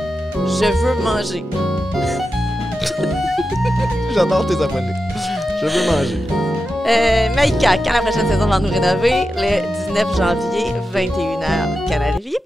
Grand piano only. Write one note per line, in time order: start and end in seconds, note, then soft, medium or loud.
0.34 0.57 C#3 medium
0.34 0.57 F#3 medium
0.34 0.58 B3 medium
0.34 0.58 F4 medium
0.34 0.58 G#4 medium
0.97 1.49 C#3 medium
0.97 1.49 F#3 medium
0.97 1.50 B3 medium
0.97 1.50 F4 medium
0.97 1.50 G#4 medium
1.52 1.76 D#3 medium
1.52 1.76 G#3 medium
1.52 1.76 C#4 medium
1.52 1.76 F#4 medium
1.52 1.76 A#4 medium
1.94 2.16 C#3 medium
1.94 2.17 F#3 medium
1.94 2.17 B3 medium
1.94 2.17 F4 medium
1.94 2.17 G#4 medium
2.98 3.10 D#3 medium
2.98 3.11 G#3 medium
2.98 3.11 C#4 medium
2.98 3.11 F#4 medium
2.98 3.11 A#4 medium
4.17 4.68 D#3 medium
4.17 4.68 G#3 medium
4.17 4.68 C#4 medium
4.17 4.68 F#4 medium
4.17 4.69 A#4 medium
5.75 6.26 A#2 medium
5.75 6.26 F3 medium
5.75 6.27 D#4 medium
5.75 6.27 G#4 medium
5.75 6.27 B4 medium
6.29 6.53 D#3 medium
6.29 6.53 G#3 medium
6.29 6.53 C#4 medium
6.29 6.54 F#4 medium
6.29 6.53 G#4 medium
7.48 7.72 C#3 medium
7.48 7.72 F#3 medium
7.48 7.72 B3 medium
7.48 7.73 F4 medium
7.48 7.73 G#4 medium
8.15 8.66 D#3 medium
8.15 8.66 G#3 medium
8.15 8.66 C#4 medium
8.15 8.67 F#4 medium
8.15 8.67 A#4 medium
8.69 8.92 D#3 medium
8.69 8.92 G#3 medium
8.69 8.92 C#4 medium
8.69 8.93 F#4 medium
8.69 8.93 A#4 medium
10.14 10.65 A#2 medium
10.14 10.65 F3 medium
10.14 10.65 D#4 medium
10.14 10.66 G#4 medium
10.14 10.66 A#4 medium
10.94 11.06 F#3 medium
10.94 11.06 B3 medium
10.94 11.06 F4 medium
10.94 11.07 A#4 medium
10.94 11.07 C#5 medium
11.47 11.70 D#3 medium
11.47 11.70 G#3 medium
11.47 11.70 C#4 medium
11.47 11.71 F#4 medium
11.47 11.71 A#4 medium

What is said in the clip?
Je veux manger. J'adore tes abonnés. Je veux manger. Euh, Maïka, quand la prochaine saison va nous rénover? Le 19 janvier, 21h, Canal Vie.